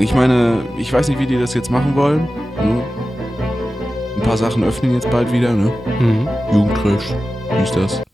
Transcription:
0.00 2.52 B1 medium
0.00 1.71 G4 soft
0.00 2.52 B4 soft
0.00 1.71 G5 soft
0.09 0.17 B1 soft
0.09 0.17 B2 soft
0.09 0.29 B3 soft
0.30 0.39 B2 soft
0.30 0.38 B3 soft
0.30 0.41 D4 soft
0.50 0.58 B1 soft
0.50 0.59 B2 soft
0.50 0.59 B3 soft
0.50 0.60 B3 soft
0.92 1.00 B1 soft
0.92 1.00 B2 soft
0.92 1.11 B3 soft
0.92 1.12 B3 soft
1.12 1.21 B2 soft
1.12 1.20 B3 soft
1.12 1.21 D4 soft
1.33 1.41 B1 soft
1.33 1.41 B2 soft
1.33 1.41 B3 soft
1.33 1.42 B3 soft
1.74 1.82 B1 soft
1.74 1.83 B2 soft
1.74 1.93 B3 soft
1.94 2.04 B2 soft
1.94 2.02 B3 soft
1.94 2.03 D4 soft
2.15 2.23 B1 soft
2.15 2.24 B2 soft
2.15 2.23 B3 soft
2.15 2.24 B3 soft
2.35 2.43 B2 soft
2.35 2.43 B3 soft
2.35 2.45 D4 soft
2.55 2.64 B1 soft
2.55 5.82 B1 medium
2.55 2.64 B2 soft
2.55 2.75 A3 soft
2.55 2.76 A3 soft
2.55 5.84 C5 soft
2.76 2.85 B2 soft
2.76 2.84 A3 soft
2.76 2.86 E4 soft
2.96 3.05 B1 soft
2.96 3.06 B2 soft
2.96 3.04 A3 soft
2.96 3.07 C4 soft
3.17 3.26 B2 soft
3.17 3.25 A3 soft
3.17 3.28 E4 soft
3.38 3.46 B1 soft
3.38 3.47 B2 soft
3.38 3.57 A3 soft
3.38 3.59 A3 soft
3.58 3.67 B2 soft
3.58 3.66 A3 soft
3.58 3.69 E4 soft
3.79 3.88 B1 soft
3.79 3.88 B2 soft
3.79 3.87 A3 soft
3.79 3.89 C4 soft
4.20 4.28 B1 soft
4.20 4.29 B2 soft
4.20 4.39 A3 soft
4.20 4.40 A3 soft
4.41 4.50 B2 soft
4.41 4.49 A3 soft
4.41 4.50 E4 soft
4.61 4.70 B1 soft
4.61 4.70 B2 soft
4.61 4.69 A3 soft
4.61 4.72 C4 soft
5.02 5.11 B1 soft
5.02 5.12 B2 soft
5.02 5.22 A3 soft
5.02 5.23 A3 soft
5.23 5.32 B2 soft
5.23 5.31 A3 soft
5.23 5.33 E4 soft
5.44 5.53 B1 soft
5.44 5.52 B2 soft
5.44 5.52 A3 soft
5.44 5.53 C4 soft
5.65 5.73 B2 soft
5.65 5.73 A3 soft
5.65 5.74 E4 soft
5.85 8.04 B1 medium
5.85 5.93 B1 soft
5.85 5.93 B2 medium
5.85 6.04 A3 soft
5.85 6.05 A3 soft
5.85 8.04 C5 soft
6.06 6.14 B2 soft
6.06 6.14 A3 soft
6.06 6.14 E4 soft
6.26 6.34 B1 soft
6.26 6.34 B2 soft
6.26 6.35 A3 soft
6.26 6.34 C4 soft
6.26 8.04 E5 soft
6.47 6.55 B2 soft
6.47 6.55 A3 soft
6.47 6.55 E4 soft
6.67 6.75 B1 medium
6.67 6.75 B2 medium
6.67 6.86 A3 medium
6.67 6.87 A3 soft
6.87 6.96 B2 soft
6.87 6.95 A3 soft
6.87 6.96 E4 soft
7.08 7.16 B1 soft
7.08 7.17 B2 soft
7.08 7.16 A3 soft
7.08 7.17 C4 soft
7.49 7.58 B1 medium
7.49 7.58 B2 medium
7.49 7.68 A3 soft
7.49 7.69 A3 medium
7.69 7.79 B2 soft
7.69 7.77 A3 soft
7.69 7.79 E4 soft
7.90 7.99 B1 soft
7.90 7.99 B2 soft
7.90 7.98 A3 soft
7.90 8.00 C4 soft

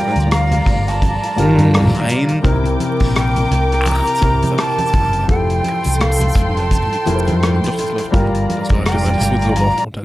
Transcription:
0.00 1.36 G3 medium
0.00 2.46 A3 medium
0.00 1.37 F4 medium
0.00 2.40 F4 medium
0.00 0.51 G4 medium
0.00 0.52 A#4 medium
0.00 2.46 B4 medium
0.00 2.46 C5 medium
0.00 2.40 D5 medium
0.00 0.32 G5 medium
0.00 2.40 A#5 medium
0.16 0.60 D2 medium
0.16 closed hi-hat soft
0.16 high conga medium
0.31 0.90 F5 medium
0.31 cross-stick medium
0.31 closed hi-hat medium
0.51 closed hi-hat soft
0.51 high conga medium
0.51 low conga medium
0.66 1.16 G1 medium
0.66 kick medium
0.66 closed hi-hat medium
0.66 low conga medium
0.88 1.95 A5 medium
0.88 cross-stick soft
0.88 closed hi-hat soft
1.02 kick medium
1.02 closed hi-hat medium
1.02 muted conga soft
1.02 high conga soft
1.24 closed hi-hat soft
1.36 1.56 G1 medium
1.36 2.04 G3 medium
1.36 2.04 F4 medium
1.36 2.05 G4 medium
1.36 2.06 A#4 medium
1.36 closed hi-hat medium
1.36 muted conga soft
1.58 1.89 G2 medium
1.58 closed hi-hat soft
1.58 high conga medium
1.74 cross-stick medium
1.74 closed hi-hat medium
1.93 closed hi-hat soft
1.93 high conga medium
2.09 closed hi-hat medium
2.29 closed hi-hat soft
2.43 2.76 C2 medium
2.43 3.35 C3 medium
2.43 3.35 C4 medium
2.43 2.52 D#4 medium
2.43 5.25 A#4 medium
2.43 3.36 A#4 medium
2.43 5.25 G5 medium
2.43 5.25 D6 medium
2.43 kick loud
2.43 closed hi-hat medium
2.51 3.39 E4 medium
2.65 closed hi-hat soft
2.80 closed hi-hat medium
2.80 high conga medium
3.00 3.45 A#1 medium
3.00 kick medium
3.00 closed hi-hat soft
3.00 high conga medium
3.16 3.90 G5 medium
3.16 cross-stick medium
3.16 closed hi-hat medium
3.36 closed hi-hat soft
3.36 high conga medium
3.36 low conga medium
3.51 4.00 C2 medium
3.51 closed hi-hat medium
3.51 muted conga soft
3.51 low conga medium
3.72 cross-stick soft
3.72 closed hi-hat soft
3.86 4.61 A#5 loud
3.86 closed hi-hat medium
3.86 muted conga soft
3.86 high conga soft
4.07 closed hi-hat soft
4.21 4.41 C2 medium
4.21 4.89 C3 medium
4.21 4.89 C4 medium
4.21 4.89 E4 medium
4.21 4.90 A#4 medium
4.21 kick medium
4.21 closed hi-hat medium
4.21 muted conga soft
4.43 4.56 C3 medium
4.43 closed hi-hat soft
4.43 high conga medium
4.58 5.30 A5 loud
4.58 cross-stick loud
4.58 closed hi-hat medium
4.78 closed hi-hat soft
4.78 high conga medium
4.93 5.25 F#1 medium
4.93 kick medium
4.93 closed hi-hat medium
4.93 muted conga soft
5.13 closed hi-hat soft
5.28 5.60 F1 medium
5.28 6.19 F3 medium
5.28 6.20 E4 medium
5.28 6.20 G4 medium
5.28 8.10 A4 medium
5.28 6.21 A4 medium
5.28 8.10 G5 medium
5.28 6.03 G5 medium
5.28 8.10 C6 medium
5.28 kick loud
5.28 closed hi-hat medium
5.28 muted conga soft
5.50 closed hi-hat soft
5.64 closed hi-hat medium
5.64 muted conga soft
5.64 high conga medium
5.85 6.30 C2 medium
5.85 closed hi-hat soft
5.85 high conga medium
6.00 6.56 F5 medium
6.00 cross-stick medium
6.00 closed hi-hat medium
6.00 muted conga soft
6.20 closed hi-hat soft
6.20 high conga medium
6.20 low conga medium
6.35 6.85 F1 medium
6.35 kick medium
6.35 closed hi-hat medium
6.35 muted conga soft
6.35 low conga medium
6.57 7.59 A5 medium
6.57 closed hi-hat soft
6.71 kick medium
6.71 closed hi-hat medium
6.71 muted conga soft
6.71 high conga soft
6.93 closed hi-hat soft
7.06 7.29 F1 medium
7.06 7.73 F3 medium
7.06 7.74 E4 medium
7.06 7.74 G4 medium
7.06 7.15 A#4 medium
7.06 closed hi-hat medium
7.06 muted conga soft
7.15 7.78 C5 medium
7.28 7.59 F2 medium
7.28 closed hi-hat soft
7.28 high conga medium
7.43 cross-stick medium
7.43 closed hi-hat medium
7.43 muted conga soft
7.63 closed hi-hat soft
7.63 high conga medium
7.78 closed hi-hat medium
7.78 muted conga soft
7.98 closed hi-hat medium
8.12 8.45 G1 medium
8.12 9.04 G3 medium
8.12 9.05 F4 medium
8.12 9.85 F4 medium
8.12 9.05 G4 medium
8.12 9.06 A#4 medium
8.12 9.85 D5 medium
8.12 9.85 A#5 medium
8.12 kick loud
8.12 closed hi-hat medium
8.35 closed hi-hat soft
8.49 closed hi-hat medium
8.49 high conga medium
8.69 9.14 F1 medium
8.69 kick medium
8.69 closed hi-hat soft
8.69 high conga medium
8.85 9.59 G5 medium
8.85 cross-stick medium
8.85 closed hi-hat medium
8.85 muted conga soft
9.05 closed hi-hat medium
9.05 high conga medium
9.05 low conga medium
9.21 9.70 G1 medium
9.21 closed hi-hat medium
9.21 muted conga soft
9.21 low conga medium
9.42 closed hi-hat soft
9.56 9.85 A#5 loud
9.56 closed hi-hat medium
9.56 muted conga soft
9.56 high conga soft
9.78 closed hi-hat soft

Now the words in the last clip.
23. Nein. Acht, sag ich jetzt mal. Ja. Kam Simpsons früher, das kennen die Kids gar nicht mehr. Doch, das läuft noch, ne? Das läuft immer, das wird so rauf und runter